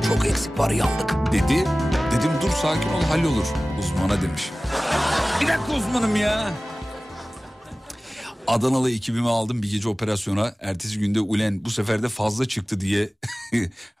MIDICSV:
0, 0, Header, 1, 7, 480
1, 0, Start_track
1, 0, Key_signature, 0, "minor"
1, 0, Tempo, 543478
1, 1217, Time_signature, 4, 2, 24, 8
1, 10544, End_track
2, 0, Start_track
2, 0, Title_t, "Violin section"
2, 0, Program_c, 0, 48
2, 0, Note_on_c, 0, 69, 104
2, 0, Note_on_c, 0, 81, 127
2, 702, Note_off_c, 0, 69, 0
2, 702, Note_off_c, 0, 81, 0
2, 1220, Note_on_c, 0, 60, 118
2, 1220, Note_on_c, 0, 72, 119
2, 4540, Note_off_c, 0, 60, 0
2, 4540, Note_off_c, 0, 72, 0
2, 4809, Note_on_c, 0, 64, 101
2, 4810, Note_on_c, 0, 76, 116
2, 8378, Note_off_c, 0, 64, 0
2, 8378, Note_off_c, 0, 76, 0
2, 10544, End_track
3, 0, Start_track
3, 0, Title_t, "Horn section"
3, 0, Program_c, 1, 61
3, 23, Note_on_c, 1, 61, 109
3, 25, Note_on_c, 1, 67, 124
3, 26, Note_on_c, 1, 52, 97
3, 102, Note_off_c, 1, 61, 0
3, 104, Note_off_c, 1, 52, 0
3, 104, Note_off_c, 1, 67, 0
3, 740, Note_on_c, 1, 52, 95
3, 740, Note_on_c, 1, 61, 99
3, 742, Note_on_c, 1, 67, 105
3, 892, Note_off_c, 1, 52, 0
3, 892, Note_off_c, 1, 61, 0
3, 893, Note_off_c, 1, 67, 0
3, 1219, Note_on_c, 1, 62, 80
3, 1220, Note_on_c, 1, 53, 91
3, 1221, Note_on_c, 1, 83, 93
3, 4539, Note_off_c, 1, 53, 0
3, 4539, Note_off_c, 1, 62, 0
3, 4540, Note_off_c, 1, 83, 0
3, 4818, Note_on_c, 1, 52, 89
3, 4818, Note_on_c, 1, 69, 100
3, 4820, Note_on_c, 1, 60, 86
3, 8382, Note_off_c, 1, 69, 0
3, 8383, Note_off_c, 1, 52, 0
3, 8383, Note_off_c, 1, 60, 0
3, 10544, End_track
4, 0, Start_track
4, 0, Title_t, "Trombone"
4, 0, Program_c, 2, 57
4, 0, Note_on_c, 2, 49, 127
4, 498, Note_off_c, 2, 49, 0
4, 503, Note_on_c, 2, 55, 87
4, 610, Note_off_c, 2, 55, 0
4, 749, Note_on_c, 2, 57, 101
4, 1215, Note_on_c, 2, 60, 111
4, 1228, Note_off_c, 2, 57, 0
4, 1456, Note_off_c, 2, 60, 0
4, 1460, Note_on_c, 2, 64, 97
4, 1681, Note_off_c, 2, 64, 0
4, 1710, Note_on_c, 2, 64, 121
4, 2150, Note_off_c, 2, 64, 0
4, 2196, Note_on_c, 2, 62, 117
4, 2410, Note_off_c, 2, 62, 0
4, 2429, Note_on_c, 2, 62, 102
4, 2921, Note_on_c, 2, 57, 87
4, 2934, Note_off_c, 2, 62, 0
4, 3387, Note_off_c, 2, 57, 0
4, 4359, Note_on_c, 2, 55, 95
4, 4603, Note_on_c, 2, 57, 110
4, 4617, Note_off_c, 2, 55, 0
4, 5079, Note_on_c, 2, 60, 113
4, 5093, Note_off_c, 2, 57, 0
4, 5551, Note_on_c, 2, 62, 124
4, 5564, Note_off_c, 2, 60, 0
4, 5802, Note_on_c, 2, 60, 118
4, 5815, Note_off_c, 2, 62, 0
4, 8430, Note_off_c, 2, 60, 0
4, 10544, End_track
5, 0, Start_track
5, 0, Title_t, "Grand piano"
5, 0, Program_c, 3, 0
5, 0, Control_c, 3, 64, 127
5, 0, Note_on_c, 3, 49, 102
5, 0, Note_on_c, 3, 52, 84
5, 0, Note_on_c, 3, 55, 92
5, 0, Note_on_c, 3, 57, 93
5, 0, Note_on_c, 3, 64, 112
5, 0, Note_on_c, 3, 65, 87
5, 0, Note_on_c, 3, 67, 114
5, 171, Note_off_c, 3, 49, 0
5, 174, Note_off_c, 3, 52, 0
5, 176, Note_off_c, 3, 55, 0
5, 177, Note_off_c, 3, 57, 0
5, 208, Note_off_c, 3, 67, 0
5, 1218, Note_on_c, 3, 50, 81
5, 1221, Note_on_c, 3, 53, 67
5, 1224, Note_on_c, 3, 57, 75
5, 1227, Note_on_c, 3, 60, 72
5, 1228, Note_off_c, 3, 65, 0
5, 1228, Control_c, 3, 64, 0
5, 1230, Note_off_c, 3, 64, 0
5, 1232, Note_on_c, 3, 65, 81
5, 1372, Control_c, 3, 64, 127
5, 1454, Note_off_c, 3, 50, 0
5, 1456, Note_off_c, 3, 53, 0
5, 1457, Note_off_c, 3, 57, 0
5, 1459, Note_off_c, 3, 60, 0
5, 1462, Note_off_c, 3, 65, 0
5, 1583, Note_on_c, 3, 50, 76
5, 1584, Note_on_c, 3, 53, 65
5, 1588, Note_on_c, 3, 57, 65
5, 1589, Note_on_c, 3, 60, 70
5, 1594, Note_on_c, 3, 67, 81
5, 2132, Note_off_c, 3, 50, 0
5, 2133, Note_off_c, 3, 53, 0
5, 2135, Note_off_c, 3, 57, 0
5, 2135, Note_off_c, 3, 60, 0
5, 2137, Note_off_c, 3, 67, 0
5, 2419, Note_on_c, 3, 53, 70
5, 2422, Note_on_c, 3, 50, 78
5, 2425, Note_on_c, 3, 60, 65
5, 2426, Note_on_c, 3, 57, 73
5, 2432, Note_on_c, 3, 65, 74
5, 2891, Note_off_c, 3, 53, 0
5, 2893, Note_off_c, 3, 50, 0
5, 2894, Note_off_c, 3, 60, 0
5, 2895, Note_off_c, 3, 57, 0
5, 2898, Note_off_c, 3, 65, 0
5, 3137, Note_on_c, 3, 50, 77
5, 3139, Note_on_c, 3, 53, 76
5, 3141, Note_on_c, 3, 57, 66
5, 3148, Note_on_c, 3, 60, 65
5, 3149, Note_on_c, 3, 65, 84
5, 3373, Note_off_c, 3, 50, 0
5, 3374, Note_off_c, 3, 53, 0
5, 3375, Note_off_c, 3, 57, 0
5, 3378, Note_off_c, 3, 60, 0
5, 3379, Note_off_c, 3, 65, 0
5, 3498, Note_on_c, 3, 50, 90
5, 3503, Note_on_c, 3, 53, 81
5, 3503, Note_on_c, 3, 57, 78
5, 3506, Note_on_c, 3, 60, 81
5, 3513, Note_on_c, 3, 65, 91
5, 4049, Note_off_c, 3, 50, 0
5, 4051, Note_off_c, 3, 53, 0
5, 4051, Note_off_c, 3, 57, 0
5, 4053, Note_off_c, 3, 60, 0
5, 4056, Note_off_c, 3, 65, 0
5, 4336, Note_on_c, 3, 50, 76
5, 4344, Note_on_c, 3, 53, 62
5, 4344, Note_on_c, 3, 57, 69
5, 4351, Note_on_c, 3, 60, 72
5, 4351, Note_on_c, 3, 65, 80
5, 4806, Note_off_c, 3, 57, 0
5, 4809, Note_off_c, 3, 50, 0
5, 4813, Note_off_c, 3, 53, 0
5, 4814, Note_off_c, 3, 60, 0
5, 4814, Note_on_c, 3, 52, 82
5, 4817, Note_off_c, 3, 65, 0
5, 4819, Note_on_c, 3, 55, 69
5, 4819, Note_on_c, 3, 57, 78
5, 4824, Control_c, 3, 64, 0
5, 4827, Note_on_c, 3, 60, 77
5, 4829, Note_on_c, 3, 67, 98
5, 4960, Control_c, 3, 64, 127
5, 5293, Note_off_c, 3, 52, 0
5, 5296, Note_off_c, 3, 55, 0
5, 5296, Note_off_c, 3, 57, 0
5, 5300, Note_off_c, 3, 60, 0
5, 5301, Note_off_c, 3, 67, 0
5, 5431, Note_on_c, 3, 52, 71
5, 5433, Note_on_c, 3, 57, 65
5, 5435, Note_on_c, 3, 55, 66
5, 5438, Note_on_c, 3, 60, 63
5, 5443, Note_on_c, 3, 62, 77
5, 5975, Note_off_c, 3, 52, 0
5, 5976, Note_off_c, 3, 57, 0
5, 5977, Note_off_c, 3, 55, 0
5, 5978, Note_off_c, 3, 60, 0
5, 5981, Note_off_c, 3, 62, 0
5, 6257, Note_on_c, 3, 52, 74
5, 6262, Note_on_c, 3, 55, 70
5, 6266, Note_on_c, 3, 57, 68
5, 6267, Note_on_c, 3, 60, 73
5, 6269, Note_on_c, 3, 69, 84
5, 6730, Note_off_c, 3, 52, 0
5, 6732, Note_off_c, 3, 55, 0
5, 6735, Note_off_c, 3, 57, 0
5, 6735, Note_off_c, 3, 60, 0
5, 6736, Note_off_c, 3, 69, 0
5, 6972, Note_on_c, 3, 52, 87
5, 6977, Note_on_c, 3, 55, 86
5, 6977, Note_on_c, 3, 57, 88
5, 6982, Note_on_c, 3, 60, 90
5, 6984, Note_on_c, 3, 67, 97
5, 7210, Note_off_c, 3, 52, 0
5, 7213, Note_off_c, 3, 55, 0
5, 7213, Note_off_c, 3, 57, 0
5, 7216, Note_off_c, 3, 60, 0
5, 7216, Note_off_c, 3, 67, 0
5, 7335, Note_on_c, 3, 52, 87
5, 7339, Note_on_c, 3, 55, 77
5, 7339, Note_on_c, 3, 57, 85
5, 7348, Note_on_c, 3, 60, 75
5, 7350, Note_on_c, 3, 67, 94
5, 7888, Note_off_c, 3, 52, 0
5, 7890, Note_off_c, 3, 55, 0
5, 7890, Note_off_c, 3, 57, 0
5, 7895, Note_off_c, 3, 60, 0
5, 7895, Note_off_c, 3, 67, 0
5, 8170, Note_on_c, 3, 52, 83
5, 8171, Note_on_c, 3, 55, 72
5, 8177, Note_on_c, 3, 57, 75
5, 8178, Note_on_c, 3, 60, 77
5, 8183, Note_on_c, 3, 67, 89
5, 8648, Note_off_c, 3, 52, 0
5, 8649, Note_off_c, 3, 55, 0
5, 8652, Note_off_c, 3, 57, 0
5, 8652, Note_off_c, 3, 60, 0
5, 8655, Note_off_c, 3, 67, 0
5, 8908, Control_c, 3, 64, 0
5, 10544, End_track
6, 0, Start_track
6, 0, Title_t, "Fingered electric bass"
6, 0, Program_c, 4, 33
6, 26, Note_on_c, 4, 45, 111
6, 210, Note_off_c, 4, 45, 0
6, 508, Note_on_c, 4, 33, 110
6, 691, Note_off_c, 4, 33, 0
6, 991, Note_on_c, 4, 37, 101
6, 1173, Note_off_c, 4, 37, 0
6, 1223, Note_on_c, 4, 38, 114
6, 1408, Note_off_c, 4, 38, 0
6, 1462, Note_on_c, 4, 38, 90
6, 1647, Note_off_c, 4, 38, 0
6, 1699, Note_on_c, 4, 36, 101
6, 1885, Note_off_c, 4, 36, 0
6, 2426, Note_on_c, 4, 33, 103
6, 2609, Note_off_c, 4, 33, 0
6, 2665, Note_on_c, 4, 36, 80
6, 2848, Note_off_c, 4, 36, 0
6, 2908, Note_on_c, 4, 37, 102
6, 3090, Note_off_c, 4, 37, 0
6, 3143, Note_on_c, 4, 38, 107
6, 3327, Note_off_c, 4, 38, 0
6, 3382, Note_on_c, 4, 38, 87
6, 3566, Note_off_c, 4, 38, 0
6, 3616, Note_on_c, 4, 38, 95
6, 3803, Note_off_c, 4, 38, 0
6, 4343, Note_on_c, 4, 38, 99
6, 4526, Note_off_c, 4, 38, 0
6, 4713, Note_on_c, 4, 41, 81
6, 4796, Note_off_c, 4, 41, 0
6, 4824, Note_on_c, 4, 33, 94
6, 4945, Note_on_c, 4, 32, 94
6, 4958, Note_off_c, 4, 33, 0
6, 5063, Note_off_c, 4, 32, 0
6, 5063, Note_on_c, 4, 33, 122
6, 5247, Note_off_c, 4, 33, 0
6, 5302, Note_on_c, 4, 33, 96
6, 5486, Note_off_c, 4, 33, 0
6, 5539, Note_on_c, 4, 31, 93
6, 5724, Note_off_c, 4, 31, 0
6, 6265, Note_on_c, 4, 28, 107
6, 6448, Note_off_c, 4, 28, 0
6, 6509, Note_on_c, 4, 31, 92
6, 6690, Note_off_c, 4, 31, 0
6, 6741, Note_on_c, 4, 32, 88
6, 6925, Note_off_c, 4, 32, 0
6, 6987, Note_on_c, 4, 33, 110
6, 7169, Note_off_c, 4, 33, 0
6, 7218, Note_on_c, 4, 33, 100
6, 7404, Note_off_c, 4, 33, 0
6, 7459, Note_on_c, 4, 33, 106
6, 7644, Note_off_c, 4, 33, 0
6, 8190, Note_on_c, 4, 33, 91
6, 8372, Note_off_c, 4, 33, 0
6, 8556, Note_on_c, 4, 38, 83
6, 8639, Note_off_c, 4, 38, 0
6, 8671, Note_on_c, 4, 31, 84
6, 8764, Note_off_c, 4, 31, 0
6, 8793, Note_on_c, 4, 32, 73
6, 8878, Note_off_c, 4, 32, 0
6, 10544, End_track
7, 0, Start_track
7, 0, Title_t, "Drums"
7, 15, Note_on_c, 9, 42, 60
7, 19, Note_on_c, 9, 64, 92
7, 103, Note_off_c, 9, 42, 0
7, 107, Note_off_c, 9, 64, 0
7, 143, Note_on_c, 9, 42, 58
7, 144, Note_on_c, 9, 63, 58
7, 147, Note_on_c, 9, 36, 90
7, 232, Note_off_c, 9, 42, 0
7, 233, Note_off_c, 9, 63, 0
7, 235, Note_off_c, 9, 36, 0
7, 260, Note_on_c, 9, 36, 96
7, 267, Note_on_c, 9, 38, 63
7, 348, Note_off_c, 9, 36, 0
7, 355, Note_off_c, 9, 38, 0
7, 395, Note_on_c, 9, 62, 47
7, 483, Note_off_c, 9, 62, 0
7, 498, Note_on_c, 9, 48, 69
7, 586, Note_off_c, 9, 48, 0
7, 633, Note_on_c, 9, 63, 82
7, 721, Note_off_c, 9, 63, 0
7, 741, Note_on_c, 9, 47, 94
7, 743, Note_on_c, 9, 36, 123
7, 747, Note_on_c, 9, 62, 42
7, 829, Note_off_c, 9, 47, 0
7, 831, Note_off_c, 9, 36, 0
7, 835, Note_off_c, 9, 62, 0
7, 869, Note_on_c, 9, 45, 85
7, 958, Note_off_c, 9, 45, 0
7, 976, Note_on_c, 9, 63, 83
7, 976, Note_on_c, 9, 64, 80
7, 977, Note_on_c, 9, 43, 99
7, 1065, Note_off_c, 9, 63, 0
7, 1065, Note_off_c, 9, 64, 0
7, 1066, Note_off_c, 9, 43, 0
7, 1111, Note_on_c, 9, 43, 106
7, 1199, Note_off_c, 9, 43, 0
7, 1221, Note_on_c, 9, 36, 98
7, 1224, Note_on_c, 9, 42, 71
7, 1309, Note_off_c, 9, 36, 0
7, 1312, Note_off_c, 9, 42, 0
7, 1340, Note_on_c, 9, 63, 70
7, 1428, Note_off_c, 9, 63, 0
7, 1458, Note_on_c, 9, 42, 69
7, 1547, Note_off_c, 9, 42, 0
7, 1583, Note_on_c, 9, 42, 59
7, 1588, Note_on_c, 9, 63, 81
7, 1671, Note_off_c, 9, 42, 0
7, 1676, Note_off_c, 9, 63, 0
7, 1696, Note_on_c, 9, 36, 106
7, 1700, Note_on_c, 9, 62, 35
7, 1710, Note_on_c, 9, 38, 121
7, 1713, Note_on_c, 9, 39, 90
7, 1784, Note_off_c, 9, 36, 0
7, 1788, Note_off_c, 9, 62, 0
7, 1798, Note_off_c, 9, 38, 0
7, 1801, Note_off_c, 9, 39, 0
7, 1822, Note_on_c, 9, 62, 43
7, 1822, Note_on_c, 9, 63, 90
7, 1911, Note_off_c, 9, 62, 0
7, 1911, Note_off_c, 9, 63, 0
7, 1936, Note_on_c, 9, 64, 92
7, 1939, Note_on_c, 9, 42, 63
7, 2024, Note_off_c, 9, 64, 0
7, 2027, Note_off_c, 9, 42, 0
7, 2067, Note_on_c, 9, 42, 45
7, 2070, Note_on_c, 9, 63, 66
7, 2155, Note_off_c, 9, 42, 0
7, 2159, Note_off_c, 9, 63, 0
7, 2181, Note_on_c, 9, 36, 102
7, 2189, Note_on_c, 9, 42, 73
7, 2269, Note_off_c, 9, 36, 0
7, 2278, Note_off_c, 9, 42, 0
7, 2310, Note_on_c, 9, 62, 44
7, 2313, Note_on_c, 9, 42, 32
7, 2398, Note_off_c, 9, 62, 0
7, 2401, Note_off_c, 9, 42, 0
7, 2422, Note_on_c, 9, 42, 62
7, 2510, Note_off_c, 9, 42, 0
7, 2545, Note_on_c, 9, 42, 43
7, 2551, Note_on_c, 9, 63, 82
7, 2633, Note_off_c, 9, 42, 0
7, 2639, Note_off_c, 9, 63, 0
7, 2662, Note_on_c, 9, 36, 124
7, 2662, Note_on_c, 9, 62, 40
7, 2664, Note_on_c, 9, 38, 113
7, 2666, Note_on_c, 9, 39, 99
7, 2750, Note_off_c, 9, 36, 0
7, 2750, Note_off_c, 9, 62, 0
7, 2752, Note_off_c, 9, 38, 0
7, 2755, Note_off_c, 9, 39, 0
7, 2796, Note_on_c, 9, 42, 33
7, 2885, Note_off_c, 9, 42, 0
7, 2892, Note_on_c, 9, 63, 74
7, 2892, Note_on_c, 9, 64, 79
7, 2897, Note_on_c, 9, 46, 56
7, 2981, Note_off_c, 9, 63, 0
7, 2981, Note_off_c, 9, 64, 0
7, 2985, Note_off_c, 9, 46, 0
7, 3028, Note_on_c, 9, 42, 51
7, 3116, Note_off_c, 9, 42, 0
7, 3134, Note_on_c, 9, 42, 75
7, 3137, Note_on_c, 9, 36, 107
7, 3151, Note_on_c, 9, 62, 37
7, 3223, Note_off_c, 9, 42, 0
7, 3225, Note_off_c, 9, 36, 0
7, 3239, Note_off_c, 9, 62, 0
7, 3268, Note_on_c, 9, 62, 35
7, 3268, Note_on_c, 9, 63, 80
7, 3357, Note_off_c, 9, 62, 0
7, 3357, Note_off_c, 9, 63, 0
7, 3375, Note_on_c, 9, 42, 70
7, 3464, Note_off_c, 9, 42, 0
7, 3502, Note_on_c, 9, 42, 58
7, 3506, Note_on_c, 9, 63, 74
7, 3590, Note_off_c, 9, 42, 0
7, 3595, Note_off_c, 9, 63, 0
7, 3614, Note_on_c, 9, 36, 110
7, 3630, Note_on_c, 9, 38, 118
7, 3632, Note_on_c, 9, 39, 99
7, 3703, Note_off_c, 9, 36, 0
7, 3718, Note_off_c, 9, 38, 0
7, 3721, Note_off_c, 9, 39, 0
7, 3740, Note_on_c, 9, 62, 43
7, 3740, Note_on_c, 9, 63, 80
7, 3828, Note_off_c, 9, 62, 0
7, 3828, Note_off_c, 9, 63, 0
7, 3857, Note_on_c, 9, 42, 57
7, 3858, Note_on_c, 9, 64, 86
7, 3945, Note_off_c, 9, 42, 0
7, 3946, Note_off_c, 9, 64, 0
7, 3987, Note_on_c, 9, 42, 47
7, 3991, Note_on_c, 9, 63, 60
7, 4075, Note_off_c, 9, 42, 0
7, 4080, Note_off_c, 9, 63, 0
7, 4100, Note_on_c, 9, 36, 84
7, 4108, Note_on_c, 9, 62, 36
7, 4111, Note_on_c, 9, 42, 80
7, 4188, Note_off_c, 9, 36, 0
7, 4197, Note_off_c, 9, 62, 0
7, 4200, Note_off_c, 9, 42, 0
7, 4231, Note_on_c, 9, 42, 31
7, 4319, Note_off_c, 9, 42, 0
7, 4343, Note_on_c, 9, 42, 66
7, 4432, Note_off_c, 9, 42, 0
7, 4470, Note_on_c, 9, 42, 43
7, 4474, Note_on_c, 9, 63, 78
7, 4559, Note_off_c, 9, 42, 0
7, 4563, Note_off_c, 9, 63, 0
7, 4582, Note_on_c, 9, 36, 119
7, 4590, Note_on_c, 9, 38, 119
7, 4593, Note_on_c, 9, 39, 94
7, 4670, Note_off_c, 9, 36, 0
7, 4678, Note_off_c, 9, 38, 0
7, 4681, Note_off_c, 9, 39, 0
7, 4715, Note_on_c, 9, 42, 34
7, 4718, Note_on_c, 9, 38, 36
7, 4803, Note_off_c, 9, 42, 0
7, 4806, Note_off_c, 9, 38, 0
7, 4817, Note_on_c, 9, 63, 68
7, 4817, Note_on_c, 9, 64, 81
7, 4821, Note_on_c, 9, 46, 52
7, 4905, Note_off_c, 9, 63, 0
7, 4905, Note_off_c, 9, 64, 0
7, 4910, Note_off_c, 9, 46, 0
7, 4949, Note_on_c, 9, 42, 53
7, 5038, Note_off_c, 9, 42, 0
7, 5059, Note_on_c, 9, 36, 106
7, 5065, Note_on_c, 9, 42, 70
7, 5066, Note_on_c, 9, 62, 39
7, 5147, Note_off_c, 9, 36, 0
7, 5153, Note_off_c, 9, 42, 0
7, 5154, Note_off_c, 9, 62, 0
7, 5179, Note_on_c, 9, 62, 36
7, 5179, Note_on_c, 9, 63, 74
7, 5267, Note_off_c, 9, 62, 0
7, 5267, Note_off_c, 9, 63, 0
7, 5302, Note_on_c, 9, 42, 64
7, 5390, Note_off_c, 9, 42, 0
7, 5426, Note_on_c, 9, 63, 73
7, 5428, Note_on_c, 9, 42, 59
7, 5514, Note_off_c, 9, 63, 0
7, 5516, Note_off_c, 9, 42, 0
7, 5538, Note_on_c, 9, 36, 105
7, 5542, Note_on_c, 9, 62, 34
7, 5561, Note_on_c, 9, 38, 127
7, 5564, Note_on_c, 9, 39, 103
7, 5626, Note_off_c, 9, 36, 0
7, 5631, Note_off_c, 9, 62, 0
7, 5650, Note_off_c, 9, 38, 0
7, 5653, Note_off_c, 9, 39, 0
7, 5664, Note_on_c, 9, 63, 90
7, 5671, Note_on_c, 9, 42, 37
7, 5753, Note_off_c, 9, 63, 0
7, 5760, Note_off_c, 9, 42, 0
7, 5778, Note_on_c, 9, 64, 83
7, 5788, Note_on_c, 9, 42, 61
7, 5866, Note_off_c, 9, 64, 0
7, 5876, Note_off_c, 9, 42, 0
7, 5908, Note_on_c, 9, 63, 56
7, 5913, Note_on_c, 9, 42, 49
7, 5996, Note_off_c, 9, 63, 0
7, 6002, Note_off_c, 9, 42, 0
7, 6021, Note_on_c, 9, 36, 102
7, 6033, Note_on_c, 9, 42, 76
7, 6109, Note_off_c, 9, 36, 0
7, 6121, Note_off_c, 9, 42, 0
7, 6157, Note_on_c, 9, 62, 46
7, 6246, Note_off_c, 9, 62, 0
7, 6263, Note_on_c, 9, 42, 69
7, 6351, Note_off_c, 9, 42, 0
7, 6393, Note_on_c, 9, 63, 78
7, 6400, Note_on_c, 9, 42, 45
7, 6482, Note_off_c, 9, 63, 0
7, 6489, Note_off_c, 9, 42, 0
7, 6505, Note_on_c, 9, 36, 127
7, 6512, Note_on_c, 9, 62, 41
7, 6514, Note_on_c, 9, 38, 124
7, 6517, Note_on_c, 9, 39, 96
7, 6594, Note_off_c, 9, 36, 0
7, 6600, Note_off_c, 9, 62, 0
7, 6602, Note_off_c, 9, 38, 0
7, 6605, Note_off_c, 9, 39, 0
7, 6650, Note_on_c, 9, 42, 32
7, 6739, Note_off_c, 9, 42, 0
7, 6745, Note_on_c, 9, 63, 77
7, 6745, Note_on_c, 9, 64, 72
7, 6753, Note_on_c, 9, 46, 58
7, 6833, Note_off_c, 9, 63, 0
7, 6833, Note_off_c, 9, 64, 0
7, 6841, Note_off_c, 9, 46, 0
7, 6879, Note_on_c, 9, 42, 52
7, 6967, Note_off_c, 9, 42, 0
7, 6982, Note_on_c, 9, 36, 114
7, 6999, Note_on_c, 9, 38, 56
7, 7070, Note_off_c, 9, 36, 0
7, 7087, Note_off_c, 9, 38, 0
7, 7109, Note_on_c, 9, 62, 38
7, 7109, Note_on_c, 9, 63, 71
7, 7124, Note_on_c, 9, 38, 51
7, 7197, Note_off_c, 9, 62, 0
7, 7197, Note_off_c, 9, 63, 0
7, 7213, Note_off_c, 9, 38, 0
7, 7237, Note_on_c, 9, 38, 64
7, 7326, Note_off_c, 9, 38, 0
7, 7352, Note_on_c, 9, 63, 74
7, 7362, Note_on_c, 9, 38, 61
7, 7440, Note_off_c, 9, 63, 0
7, 7450, Note_off_c, 9, 38, 0
7, 7456, Note_on_c, 9, 36, 96
7, 7466, Note_on_c, 9, 62, 32
7, 7544, Note_off_c, 9, 36, 0
7, 7555, Note_off_c, 9, 62, 0
7, 7589, Note_on_c, 9, 62, 37
7, 7589, Note_on_c, 9, 63, 82
7, 7600, Note_on_c, 9, 38, 67
7, 7677, Note_off_c, 9, 62, 0
7, 7677, Note_off_c, 9, 63, 0
7, 7688, Note_off_c, 9, 38, 0
7, 7697, Note_on_c, 9, 64, 88
7, 7710, Note_on_c, 9, 38, 74
7, 7785, Note_off_c, 9, 64, 0
7, 7799, Note_off_c, 9, 38, 0
7, 7829, Note_on_c, 9, 63, 57
7, 7917, Note_off_c, 9, 63, 0
7, 7940, Note_on_c, 9, 36, 99
7, 7954, Note_on_c, 9, 38, 77
7, 8029, Note_off_c, 9, 36, 0
7, 8042, Note_off_c, 9, 38, 0
7, 8080, Note_on_c, 9, 38, 71
7, 8168, Note_off_c, 9, 38, 0
7, 8190, Note_on_c, 9, 38, 86
7, 8278, Note_off_c, 9, 38, 0
7, 8310, Note_on_c, 9, 63, 84
7, 8319, Note_on_c, 9, 38, 81
7, 8398, Note_off_c, 9, 63, 0
7, 8407, Note_off_c, 9, 38, 0
7, 8422, Note_on_c, 9, 36, 118
7, 8422, Note_on_c, 9, 62, 42
7, 8510, Note_off_c, 9, 36, 0
7, 8510, Note_off_c, 9, 62, 0
7, 8542, Note_on_c, 9, 62, 44
7, 8558, Note_on_c, 9, 38, 82
7, 8630, Note_off_c, 9, 62, 0
7, 8646, Note_off_c, 9, 38, 0
7, 8651, Note_on_c, 9, 63, 73
7, 8651, Note_on_c, 9, 64, 72
7, 8667, Note_on_c, 9, 38, 93
7, 8740, Note_off_c, 9, 63, 0
7, 8740, Note_off_c, 9, 64, 0
7, 8755, Note_off_c, 9, 38, 0
7, 8793, Note_on_c, 9, 38, 110
7, 8881, Note_off_c, 9, 38, 0
7, 10544, End_track
0, 0, End_of_file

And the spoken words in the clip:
Çok eksik var yandık dedi. Dedim dur sakin ol hallolur. Uzmana demiş. bir dakika uzmanım ya. Adanalı ekibimi aldım bir gece operasyona. Ertesi günde ulen bu sefer de fazla çıktı diye